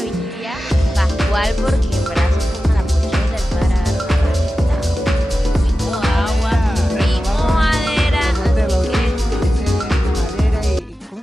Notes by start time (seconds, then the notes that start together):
Already playing: A#3 C4 D4 D5 F5, reverse cymbal
0.00 D4 F4 G4 A#4
0.13 high conga, shaker
0.71 D2 A3 D4 E4 G4 C5 E5 G5 E6, kick, crash, sub drop, shaker
0.84 low conga, shaker
0.95 D2, open hi-hat, shaker
1.09 A3 D4 E4 G4 A4 C5 D5, closed hi-hat, shaker
1.19 kick, clap, shaker
1.33 closed hi-hat, shaker
1.44 D1 A4 C5, open hi-hat, shaker
1.58 A3 D4 E4 G4 C5, closed hi-hat, shaker
1.68 kick, shaker
1.82 closed hi-hat, shaker
1.92 G2 A3 D4 E4 G4 C5, open hi-hat, shaker
2.06 closed hi-hat, high woodblock, shaker
2.16 D2 A4 C5, kick, clap, shaker
2.30 A3 D4 E4 G4 C5, shaker
2.40 A1, open hi-hat, shaker
2.55 closed hi-hat, shaker
2.64 D2 A3 D4 E4 G4 C5, kick, shaker
2.79 low conga, shaker
2.88 D2 C5 E5, open hi-hat, shaker
3.03 A3 D4 E4 G4 C5, closed hi-hat, shaker
3.13 kick, clap, shaker
3.27 closed hi-hat, shaker
3.37 D1, open hi-hat, shaker
3.51 A3 D4 E4 G4 C5, kick, closed hi-hat, shaker
3.62 kick, shaker
3.76 closed hi-hat, shaker
3.86 G2 A3 D4 E4 G4 A4 C5 D5, open hi-hat, shaker
3.99 closed hi-hat, high woodblock, shaker
4.10 D2, kick, clap, shaker
4.24 A3 D4 E4 G4 C5 C#5 E5, shaker
4.34 E2 A3 F#5 B5, open hi-hat, shaker
4.48 closed hi-hat, shaker
4.58 E2 A3 D4 E4 F#4 B4 D5, kick, shaker
4.72 low conga, shaker
4.83 E2, open hi-hat, shaker
4.96 A3 D4 E4 F#4 A4 B4 C#5, closed hi-hat, shaker
5.06 kick, clap, shaker
5.21 closed hi-hat, shaker
5.31 E1 D4 B4, open hi-hat, shaker
5.45 A3 D4 E4 F#4 B4, closed hi-hat, shaker
5.55 kick, shaker
5.69 closed hi-hat, shaker
5.79 A2 A3 D4 E4 F#4 B4, open hi-hat, shaker
5.93 closed hi-hat, high woodblock, shaker
6.03 E2 D4 B4, kick, clap, shaker
6.17 A3 D4 E4 F#4 B4, shaker
6.27 B1 C#6, open hi-hat, shaker
6.42 closed hi-hat, shaker
6.52 E2 A3 D4 E4 F#4 B4, kick, shaker
6.66 closed hi-hat, low conga, shaker
6.76 E2 B4 D5, open hi-hat, shaker
6.90 A3 D4 E4 F#4 B4, closed hi-hat, shaker
7.00 kick, clap, shaker
7.14 closed hi-hat, shaker
7.24 E1, open hi-hat, shaker
7.38 A3 D4 E4 F#4 B4, kick, closed hi-hat, shaker
7.48 kick, clap, shaker
7.63 closed hi-hat, shaker
7.73 A2 A3 D4 E4 F#4 B4, open hi-hat, shaker
7.86 closed hi-hat, high woodblock, shaker
7.97 E2, kick, clap, shaker
8.11 A3 D4 E4 F#4 G#4 B4, shaker
8.21 B1, open hi-hat, shaker
8.35 closed hi-hat, high woodblock, shaker
8.45 C#2 B3 C#4 D#4 F#4 G#4 A#4 C#5 D#6, kick, shaker
8.59 low conga, shaker
8.69 C#2, open hi-hat, shaker
8.83 B3 C#4 D#4 F#4 G#4 B4, closed hi-hat, shaker
8.94 kick, clap, shaker
9.08 closed hi-hat, shaker
9.18 G#1 F#4 A#4, open hi-hat, shaker
9.32 B3 C#4 D#4 F#4 G#4, closed hi-hat, shaker
9.42 kick, shaker
9.56 closed hi-hat, shaker
9.66 F#2 B3 C#4 D#4 F#4 G#4, open hi-hat, shaker
9.80 closed hi-hat, high woodblock, shaker
9.91 C#2 F#4 A#4, kick, clap, shaker
10.04 B3 C#4 D#4 F#4 G#4, shaker
10.15 G#1, open hi-hat, shaker
10.29 closed hi-hat, shaker
10.39 C#2 B3 C#4 D#4 F#4 G#4, kick, shaker
10.54 low conga, shaker
10.62 C#2 A#4 C#5, open hi-hat, shaker